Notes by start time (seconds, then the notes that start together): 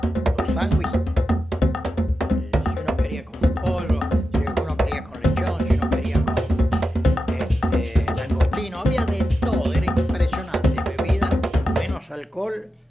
0.03 djembe slap, djembe tone
0.15 cowbell, djembe slap, djembe tone, high conga
0.26 bombo low, djembe slap, high conga
0.38 bombo rim, djembe slap, djembe tone
0.48 cowbell, high conga, djembe bass
0.61 djembe tone
0.71 bombo low, djembe slap, djembe tone, low conga
0.84 bombo rim, djembe tone, high conga
0.93 cowbell, djembe tone, high conga
1.07 bombo rim, djembe slap, high conga, djembe bass
1.16 bombo low, cowbell, djembe slap
1.29 bombo rim, djembe slap, djembe tone, high conga
1.52 djembe slap
1.62 bombo low, cowbell, djembe tone, high conga, djembe bass, low conga
1.75 bombo rim, djembe tone
1.85 djembe slap
1.97 cowbell, djembe tone, high conga
2.08 bombo low, high conga
2.21 bombo rim, djembe slap, high conga, djembe tone
2.30 cowbell, high conga, djembe bass
2.53 bombo low, djembe slap, low conga
2.66 bombo rim, djembe tone, high conga
2.77 cowbell, high conga
2.88 bombo rim, djembe slap, high conga, djembe bass
2.98 bombo low, cowbell, djembe tone
3.12 djembe slap, high conga, djembe tone
3.22 djembe slap
3.34 djembe slap
3.43 bombo rim, bombo low, cowbell, djembe tone, high conga, djembe bass, low conga
3.56 bombo rim, djembe slap, djembe tone
3.66 djembe slap, djembe tone
3.78 bombo rim, cowbell, high conga
3.89 bombo low, djembe slap, djembe tone
4.01 bombo rim, djembe slap, djembe tone, high conga
4.11 cowbell, djembe slap, djembe tone, high conga, djembe bass
4.25 djembe slap
4.34 bombo rim, bombo low, djembe slap, djembe tone, high conga, low conga
4.47 bombo rim, djembe slap, high conga, djembe tone
4.57 cowbell, djembe slap
4.70 djembe slap, high conga, djembe bass
4.79 bombo low, cowbell, djembe slap, high conga
4.92 bombo rim, djembe tone, high conga
5.02 djembe slap
5.14 djembe slap, high conga
5.24 bombo low, cowbell, djembe tone, high conga, djembe bass, low conga, shekere
5.36 bombo rim, djembe tone
5.46 djembe slap
5.59 cowbell, djembe slap, djembe tone, high conga, shekere
5.70 bombo low, djembe tone, high conga, shekere
5.82 bombo rim, djembe tone, high conga
5.91 cowbell, djembe slap, high conga, djembe bass, shekere
6.04 djembe tone, shekere
6.15 bombo low, djembe slap, djembe tone, low conga
6.27 bombo rim, djembe tone, high conga
6.37 cowbell, djembe slap, shekere
6.50 bombo rim, djembe slap, djembe tone, high conga, djembe bass, shekere
6.59 bombo low, cowbell, djembe tone
6.72 bombo rim, djembe tone, high conga, shekere
6.82 djembe slap, shekere
6.95 djembe slap, djembe tone
7.05 bombo low, cowbell, high conga, djembe bass, low conga, shekere
7.17 bombo rim, djembe tone
7.28 djembe slap, djembe tone
7.39 cowbell, djembe slap, high conga, shekere
7.50 bombo low, high conga, shekere
7.63 bombo rim, djembe slap, djembe tone, high conga
7.72 cowbell, djembe slap, high conga, djembe bass, shekere
7.85 shekere
7.95 bombo low, djembe slap, djembe tone, low conga
8.08 bombo rim, djembe slap, djembe tone, high conga
8.17 cowbell, high conga, shekere
8.30 bombo rim, djembe slap, djembe tone, high conga, djembe bass, shekere
8.40 bombo low, cowbell, djembe slap
8.52 bombo rim, djembe slap, djembe tone, high conga, shekere
8.62 djembe slap, shekere
8.75 djembe slap
8.85 bombo low, cowbell, high conga, djembe bass, low conga, shekere
8.98 bombo rim, djembe tone
9.08 djembe slap, djembe tone
9.20 cowbell, djembe slap, djembe tone, high conga, shekere
9.30 bombo low, high conga, shekere
9.42 bombo rim, djembe slap, djembe tone, high conga
9.52 cowbell, djembe tone, high conga, djembe bass, shekere
9.65 djembe tone, shekere
9.75 bombo low, djembe slap, low conga
9.87 bombo rim, djembe tone, high conga
9.97 cowbell, djembe tone, shekere
10.09 bombo rim, djembe slap, djembe tone, high conga, djembe bass, shekere
10.20 bombo low, cowbell
10.32 bombo rim, djembe slap, high conga, djembe tone, shekere
10.42 djembe slap, shekere
10.54 djembe slap
10.64 bombo low, cowbell, djembe slap, high conga, djembe bass, low conga, shekere
10.76 bombo rim, djembe tone, shekere
10.86 djembe slap, shekere
10.99 cowbell, djembe slap, high conga
11.08 bombo rim, bombo low, djembe slap, shekere
11.22 bombo rim, djembe slap, djembe tone
11.31 cowbell, djembe slap, high conga, djembe bass
11.43 djembe slap, shekere
11.54 bombo low, djembe slap, high conga, low conga, shekere
11.66 bombo rim, djembe tone, high conga, shekere
11.76 bombo rim, cowbell, djembe slap, shekere
11.89 djembe slap, djembe bass, shekere